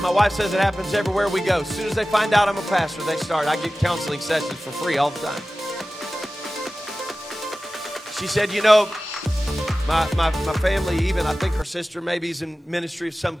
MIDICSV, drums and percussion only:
0, 0, Header, 1, 2, 480
1, 0, Start_track
1, 0, Key_signature, -1, "minor"
1, 0, Tempo, 431655
1, 695, Time_signature, 4, 2, 24, 8
1, 12921, End_track
2, 0, Start_track
2, 0, Title_t, "Drums"
2, 93, Note_on_c, 9, 42, 61
2, 204, Note_off_c, 9, 42, 0
2, 214, Note_on_c, 9, 36, 120
2, 214, Note_on_c, 9, 42, 62
2, 325, Note_off_c, 9, 36, 0
2, 325, Note_off_c, 9, 42, 0
2, 333, Note_on_c, 9, 42, 60
2, 445, Note_off_c, 9, 42, 0
2, 453, Note_on_c, 9, 46, 109
2, 564, Note_off_c, 9, 46, 0
2, 572, Note_on_c, 9, 42, 62
2, 683, Note_off_c, 9, 42, 0
2, 693, Note_on_c, 9, 42, 61
2, 694, Note_on_c, 9, 36, 126
2, 804, Note_off_c, 9, 42, 0
2, 805, Note_off_c, 9, 36, 0
2, 813, Note_on_c, 9, 42, 60
2, 924, Note_off_c, 9, 42, 0
2, 933, Note_on_c, 9, 46, 109
2, 1044, Note_off_c, 9, 46, 0
2, 1053, Note_on_c, 9, 42, 65
2, 1164, Note_off_c, 9, 42, 0
2, 1173, Note_on_c, 9, 42, 62
2, 1174, Note_on_c, 9, 36, 118
2, 1284, Note_off_c, 9, 42, 0
2, 1285, Note_off_c, 9, 36, 0
2, 1293, Note_on_c, 9, 42, 63
2, 1405, Note_off_c, 9, 42, 0
2, 1414, Note_on_c, 9, 46, 111
2, 1525, Note_off_c, 9, 46, 0
2, 1533, Note_on_c, 9, 42, 63
2, 1644, Note_off_c, 9, 42, 0
2, 1653, Note_on_c, 9, 42, 60
2, 1654, Note_on_c, 9, 36, 117
2, 1765, Note_off_c, 9, 42, 0
2, 1766, Note_off_c, 9, 36, 0
2, 1774, Note_on_c, 9, 42, 61
2, 1885, Note_off_c, 9, 42, 0
2, 1893, Note_on_c, 9, 46, 109
2, 1895, Note_on_c, 9, 36, 58
2, 2004, Note_off_c, 9, 46, 0
2, 2006, Note_off_c, 9, 36, 0
2, 2014, Note_on_c, 9, 42, 62
2, 2125, Note_off_c, 9, 42, 0
2, 2133, Note_on_c, 9, 42, 59
2, 2135, Note_on_c, 9, 36, 119
2, 2244, Note_off_c, 9, 42, 0
2, 2246, Note_off_c, 9, 36, 0
2, 2253, Note_on_c, 9, 42, 59
2, 2365, Note_off_c, 9, 42, 0
2, 2374, Note_on_c, 9, 46, 109
2, 2485, Note_off_c, 9, 46, 0
2, 2494, Note_on_c, 9, 42, 62
2, 2605, Note_off_c, 9, 42, 0
2, 2614, Note_on_c, 9, 38, 48
2, 2614, Note_on_c, 9, 42, 59
2, 2615, Note_on_c, 9, 36, 120
2, 2725, Note_off_c, 9, 38, 0
2, 2725, Note_off_c, 9, 42, 0
2, 2726, Note_off_c, 9, 36, 0
2, 2734, Note_on_c, 9, 42, 61
2, 2845, Note_off_c, 9, 42, 0
2, 2854, Note_on_c, 9, 46, 102
2, 2966, Note_off_c, 9, 46, 0
2, 2975, Note_on_c, 9, 42, 66
2, 3086, Note_off_c, 9, 42, 0
2, 3095, Note_on_c, 9, 36, 122
2, 3095, Note_on_c, 9, 38, 50
2, 3095, Note_on_c, 9, 42, 64
2, 3206, Note_off_c, 9, 36, 0
2, 3206, Note_off_c, 9, 38, 0
2, 3206, Note_off_c, 9, 42, 0
2, 3214, Note_on_c, 9, 42, 64
2, 3326, Note_off_c, 9, 42, 0
2, 3335, Note_on_c, 9, 46, 107
2, 3446, Note_off_c, 9, 46, 0
2, 3455, Note_on_c, 9, 42, 65
2, 3566, Note_off_c, 9, 42, 0
2, 3574, Note_on_c, 9, 38, 53
2, 3574, Note_on_c, 9, 42, 60
2, 3575, Note_on_c, 9, 36, 120
2, 3685, Note_off_c, 9, 38, 0
2, 3685, Note_off_c, 9, 42, 0
2, 3686, Note_off_c, 9, 36, 0
2, 3694, Note_on_c, 9, 42, 63
2, 3805, Note_off_c, 9, 42, 0
2, 3813, Note_on_c, 9, 46, 109
2, 3925, Note_off_c, 9, 46, 0
2, 3934, Note_on_c, 9, 42, 63
2, 4045, Note_off_c, 9, 42, 0
2, 4054, Note_on_c, 9, 38, 55
2, 4054, Note_on_c, 9, 42, 62
2, 4055, Note_on_c, 9, 36, 117
2, 4165, Note_off_c, 9, 38, 0
2, 4165, Note_off_c, 9, 42, 0
2, 4166, Note_off_c, 9, 36, 0
2, 4174, Note_on_c, 9, 42, 62
2, 4285, Note_off_c, 9, 42, 0
2, 4294, Note_on_c, 9, 46, 105
2, 4405, Note_off_c, 9, 46, 0
2, 4414, Note_on_c, 9, 42, 61
2, 4525, Note_off_c, 9, 42, 0
2, 4534, Note_on_c, 9, 38, 59
2, 4534, Note_on_c, 9, 42, 64
2, 4535, Note_on_c, 9, 36, 115
2, 4645, Note_off_c, 9, 38, 0
2, 4645, Note_off_c, 9, 42, 0
2, 4646, Note_off_c, 9, 36, 0
2, 4655, Note_on_c, 9, 42, 64
2, 4766, Note_off_c, 9, 42, 0
2, 4775, Note_on_c, 9, 46, 105
2, 4886, Note_off_c, 9, 46, 0
2, 4894, Note_on_c, 9, 42, 65
2, 5005, Note_off_c, 9, 42, 0
2, 5014, Note_on_c, 9, 38, 64
2, 5014, Note_on_c, 9, 42, 67
2, 5015, Note_on_c, 9, 36, 114
2, 5125, Note_off_c, 9, 38, 0
2, 5125, Note_off_c, 9, 42, 0
2, 5126, Note_off_c, 9, 36, 0
2, 5134, Note_on_c, 9, 42, 68
2, 5245, Note_off_c, 9, 42, 0
2, 5254, Note_on_c, 9, 46, 102
2, 5365, Note_off_c, 9, 46, 0
2, 5374, Note_on_c, 9, 42, 66
2, 5485, Note_off_c, 9, 42, 0
2, 5495, Note_on_c, 9, 36, 114
2, 5495, Note_on_c, 9, 38, 63
2, 5495, Note_on_c, 9, 42, 64
2, 5606, Note_off_c, 9, 36, 0
2, 5606, Note_off_c, 9, 38, 0
2, 5606, Note_off_c, 9, 42, 0
2, 5614, Note_on_c, 9, 42, 66
2, 5725, Note_off_c, 9, 42, 0
2, 5734, Note_on_c, 9, 46, 102
2, 5735, Note_on_c, 9, 36, 56
2, 5845, Note_off_c, 9, 46, 0
2, 5846, Note_off_c, 9, 36, 0
2, 5854, Note_on_c, 9, 42, 64
2, 5965, Note_off_c, 9, 42, 0
2, 5975, Note_on_c, 9, 36, 107
2, 5975, Note_on_c, 9, 38, 72
2, 5975, Note_on_c, 9, 42, 65
2, 6086, Note_off_c, 9, 36, 0
2, 6086, Note_off_c, 9, 38, 0
2, 6086, Note_off_c, 9, 42, 0
2, 6095, Note_on_c, 9, 42, 64
2, 6206, Note_off_c, 9, 42, 0
2, 6215, Note_on_c, 9, 46, 105
2, 6326, Note_off_c, 9, 46, 0
2, 6335, Note_on_c, 9, 42, 63
2, 6446, Note_off_c, 9, 42, 0
2, 6454, Note_on_c, 9, 36, 120
2, 6455, Note_on_c, 9, 38, 70
2, 6455, Note_on_c, 9, 42, 69
2, 6566, Note_off_c, 9, 36, 0
2, 6566, Note_off_c, 9, 38, 0
2, 6566, Note_off_c, 9, 42, 0
2, 6574, Note_on_c, 9, 42, 67
2, 6685, Note_off_c, 9, 42, 0
2, 6694, Note_on_c, 9, 38, 77
2, 6694, Note_on_c, 9, 46, 104
2, 6805, Note_off_c, 9, 38, 0
2, 6805, Note_off_c, 9, 46, 0
2, 6813, Note_on_c, 9, 42, 68
2, 6925, Note_off_c, 9, 42, 0
2, 6934, Note_on_c, 9, 36, 115
2, 6934, Note_on_c, 9, 38, 80
2, 6934, Note_on_c, 9, 42, 69
2, 7045, Note_off_c, 9, 38, 0
2, 7045, Note_off_c, 9, 42, 0
2, 7046, Note_off_c, 9, 36, 0
2, 7053, Note_on_c, 9, 42, 66
2, 7164, Note_off_c, 9, 42, 0
2, 7173, Note_on_c, 9, 38, 81
2, 7173, Note_on_c, 9, 46, 101
2, 7284, Note_off_c, 9, 38, 0
2, 7284, Note_off_c, 9, 46, 0
2, 7293, Note_on_c, 9, 42, 72
2, 7404, Note_off_c, 9, 42, 0
2, 7413, Note_on_c, 9, 38, 81
2, 7413, Note_on_c, 9, 42, 69
2, 7414, Note_on_c, 9, 36, 117
2, 7524, Note_off_c, 9, 38, 0
2, 7524, Note_off_c, 9, 42, 0
2, 7526, Note_off_c, 9, 36, 0
2, 7533, Note_on_c, 9, 42, 68
2, 7645, Note_off_c, 9, 42, 0
2, 7653, Note_on_c, 9, 38, 85
2, 7653, Note_on_c, 9, 46, 100
2, 7765, Note_off_c, 9, 38, 0
2, 7765, Note_off_c, 9, 46, 0
2, 7774, Note_on_c, 9, 42, 68
2, 7885, Note_off_c, 9, 42, 0
2, 7894, Note_on_c, 9, 38, 86
2, 7894, Note_on_c, 9, 42, 67
2, 7895, Note_on_c, 9, 36, 112
2, 8005, Note_off_c, 9, 38, 0
2, 8005, Note_off_c, 9, 42, 0
2, 8006, Note_off_c, 9, 36, 0
2, 8014, Note_on_c, 9, 42, 66
2, 8125, Note_off_c, 9, 42, 0
2, 8133, Note_on_c, 9, 38, 95
2, 8133, Note_on_c, 9, 46, 102
2, 8245, Note_off_c, 9, 38, 0
2, 8245, Note_off_c, 9, 46, 0
2, 8254, Note_on_c, 9, 42, 70
2, 8365, Note_off_c, 9, 42, 0
2, 8374, Note_on_c, 9, 38, 94
2, 8374, Note_on_c, 9, 42, 67
2, 8375, Note_on_c, 9, 36, 121
2, 8485, Note_off_c, 9, 38, 0
2, 8485, Note_off_c, 9, 42, 0
2, 8486, Note_off_c, 9, 36, 0
2, 8493, Note_on_c, 9, 38, 84
2, 8493, Note_on_c, 9, 42, 69
2, 8605, Note_off_c, 9, 38, 0
2, 8605, Note_off_c, 9, 42, 0
2, 8614, Note_on_c, 9, 38, 98
2, 8614, Note_on_c, 9, 46, 105
2, 8725, Note_off_c, 9, 38, 0
2, 8725, Note_off_c, 9, 46, 0
2, 8734, Note_on_c, 9, 38, 88
2, 8734, Note_on_c, 9, 42, 70
2, 8845, Note_off_c, 9, 38, 0
2, 8845, Note_off_c, 9, 42, 0
2, 8854, Note_on_c, 9, 38, 97
2, 8854, Note_on_c, 9, 42, 73
2, 8855, Note_on_c, 9, 36, 113
2, 8965, Note_off_c, 9, 38, 0
2, 8965, Note_off_c, 9, 42, 0
2, 8966, Note_off_c, 9, 36, 0
2, 8974, Note_on_c, 9, 38, 88
2, 8974, Note_on_c, 9, 42, 68
2, 9085, Note_off_c, 9, 38, 0
2, 9085, Note_off_c, 9, 42, 0
2, 9094, Note_on_c, 9, 38, 102
2, 9094, Note_on_c, 9, 46, 101
2, 9205, Note_off_c, 9, 38, 0
2, 9205, Note_off_c, 9, 46, 0
2, 9214, Note_on_c, 9, 38, 91
2, 9214, Note_on_c, 9, 42, 72
2, 9325, Note_off_c, 9, 38, 0
2, 9325, Note_off_c, 9, 42, 0
2, 9334, Note_on_c, 9, 38, 103
2, 9334, Note_on_c, 9, 42, 73
2, 9335, Note_on_c, 9, 36, 114
2, 9446, Note_off_c, 9, 36, 0
2, 9446, Note_off_c, 9, 38, 0
2, 9446, Note_off_c, 9, 42, 0
2, 9454, Note_on_c, 9, 38, 93
2, 9454, Note_on_c, 9, 42, 72
2, 9566, Note_off_c, 9, 38, 0
2, 9566, Note_off_c, 9, 42, 0
2, 9574, Note_on_c, 9, 38, 110
2, 9574, Note_on_c, 9, 46, 109
2, 9575, Note_on_c, 9, 36, 59
2, 9686, Note_off_c, 9, 36, 0
2, 9686, Note_off_c, 9, 38, 0
2, 9686, Note_off_c, 9, 46, 0
2, 9695, Note_on_c, 9, 38, 97
2, 9695, Note_on_c, 9, 42, 73
2, 9806, Note_off_c, 9, 38, 0
2, 9806, Note_off_c, 9, 42, 0
2, 9935, Note_on_c, 9, 39, 74
2, 10046, Note_off_c, 9, 39, 0
2, 10175, Note_on_c, 9, 39, 100
2, 10286, Note_off_c, 9, 39, 0
2, 10295, Note_on_c, 9, 36, 125
2, 10296, Note_on_c, 9, 42, 67
2, 10296, Note_on_c, 9, 49, 102
2, 10296, Note_on_c, 9, 82, 41
2, 10406, Note_off_c, 9, 36, 0
2, 10407, Note_off_c, 9, 42, 0
2, 10407, Note_off_c, 9, 49, 0
2, 10407, Note_off_c, 9, 82, 0
2, 10415, Note_on_c, 9, 42, 68
2, 10415, Note_on_c, 9, 82, 28
2, 10527, Note_off_c, 9, 42, 0
2, 10527, Note_off_c, 9, 82, 0
2, 10536, Note_on_c, 9, 46, 109
2, 10536, Note_on_c, 9, 82, 74
2, 10647, Note_off_c, 9, 46, 0
2, 10647, Note_off_c, 9, 82, 0
2, 10656, Note_on_c, 9, 42, 71
2, 10656, Note_on_c, 9, 82, 31
2, 10767, Note_off_c, 9, 42, 0
2, 10767, Note_off_c, 9, 82, 0
2, 10775, Note_on_c, 9, 36, 124
2, 10776, Note_on_c, 9, 39, 126
2, 10776, Note_on_c, 9, 42, 72
2, 10776, Note_on_c, 9, 82, 41
2, 10886, Note_off_c, 9, 36, 0
2, 10887, Note_off_c, 9, 39, 0
2, 10887, Note_off_c, 9, 42, 0
2, 10887, Note_off_c, 9, 82, 0
2, 10896, Note_on_c, 9, 42, 73
2, 10896, Note_on_c, 9, 82, 29
2, 11007, Note_off_c, 9, 42, 0
2, 11007, Note_off_c, 9, 82, 0
2, 11016, Note_on_c, 9, 46, 106
2, 11016, Note_on_c, 9, 82, 73
2, 11127, Note_off_c, 9, 46, 0
2, 11127, Note_off_c, 9, 82, 0
2, 11136, Note_on_c, 9, 42, 73
2, 11136, Note_on_c, 9, 82, 32
2, 11247, Note_off_c, 9, 42, 0
2, 11247, Note_off_c, 9, 82, 0
2, 11255, Note_on_c, 9, 36, 120
2, 11255, Note_on_c, 9, 42, 68
2, 11255, Note_on_c, 9, 82, 41
2, 11366, Note_off_c, 9, 36, 0
2, 11366, Note_off_c, 9, 42, 0
2, 11366, Note_off_c, 9, 82, 0
2, 11375, Note_on_c, 9, 42, 74
2, 11375, Note_on_c, 9, 82, 29
2, 11487, Note_off_c, 9, 42, 0
2, 11487, Note_off_c, 9, 82, 0
2, 11495, Note_on_c, 9, 46, 110
2, 11495, Note_on_c, 9, 82, 72
2, 11606, Note_off_c, 9, 46, 0
2, 11606, Note_off_c, 9, 82, 0
2, 11615, Note_on_c, 9, 42, 72
2, 11615, Note_on_c, 9, 82, 30
2, 11727, Note_off_c, 9, 42, 0
2, 11727, Note_off_c, 9, 82, 0
2, 11735, Note_on_c, 9, 36, 113
2, 11735, Note_on_c, 9, 39, 123
2, 11735, Note_on_c, 9, 42, 68
2, 11735, Note_on_c, 9, 82, 40
2, 11846, Note_off_c, 9, 36, 0
2, 11846, Note_off_c, 9, 39, 0
2, 11846, Note_off_c, 9, 42, 0
2, 11846, Note_off_c, 9, 82, 0
2, 11855, Note_on_c, 9, 42, 69
2, 11855, Note_on_c, 9, 82, 28
2, 11966, Note_off_c, 9, 42, 0
2, 11966, Note_off_c, 9, 82, 0
2, 11975, Note_on_c, 9, 46, 107
2, 11975, Note_on_c, 9, 82, 73
2, 12087, Note_off_c, 9, 46, 0
2, 12087, Note_off_c, 9, 82, 0
2, 12096, Note_on_c, 9, 42, 67
2, 12096, Note_on_c, 9, 82, 30
2, 12207, Note_off_c, 9, 42, 0
2, 12207, Note_off_c, 9, 82, 0
2, 12215, Note_on_c, 9, 36, 127
2, 12216, Note_on_c, 9, 42, 67
2, 12216, Note_on_c, 9, 82, 41
2, 12326, Note_off_c, 9, 36, 0
2, 12327, Note_off_c, 9, 42, 0
2, 12327, Note_off_c, 9, 82, 0
2, 12335, Note_on_c, 9, 42, 63
2, 12335, Note_on_c, 9, 82, 28
2, 12447, Note_off_c, 9, 42, 0
2, 12447, Note_off_c, 9, 82, 0
2, 12455, Note_on_c, 9, 46, 111
2, 12455, Note_on_c, 9, 82, 74
2, 12566, Note_off_c, 9, 46, 0
2, 12566, Note_off_c, 9, 82, 0
2, 12575, Note_on_c, 9, 42, 70
2, 12575, Note_on_c, 9, 82, 31
2, 12686, Note_off_c, 9, 42, 0
2, 12686, Note_off_c, 9, 82, 0
2, 12695, Note_on_c, 9, 36, 122
2, 12695, Note_on_c, 9, 39, 125
2, 12695, Note_on_c, 9, 42, 69
2, 12695, Note_on_c, 9, 82, 42
2, 12806, Note_off_c, 9, 36, 0
2, 12806, Note_off_c, 9, 39, 0
2, 12806, Note_off_c, 9, 42, 0
2, 12806, Note_off_c, 9, 82, 0
2, 12815, Note_on_c, 9, 42, 69
2, 12815, Note_on_c, 9, 82, 29
2, 12921, Note_off_c, 9, 42, 0
2, 12921, Note_off_c, 9, 82, 0
2, 12921, End_track
0, 0, End_of_file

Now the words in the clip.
My wife says it happens everywhere we go. As soon as they find out I'm a pastor, they start. I get counseling sessions for free all the time. She said, You know, my, my, my family, even I think her sister maybe is in ministry of some